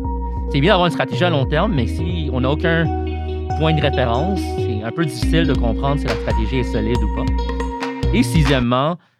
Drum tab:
CP |----------------|----------------|----------------|--------x-------|
SD |----------------|----------------|----------------|----------------|
BD |----------------|----------------|----------------|o--o------o-----|

CP |--------x-----x-|
SD |-----rr---------|
BD |o--o------o--o--|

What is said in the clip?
C'est bien d'avoir une stratégie à long terme, mais si on n'a aucun point de référence, c'est un peu difficile de comprendre si la stratégie est solide ou pas. Et sixièmement,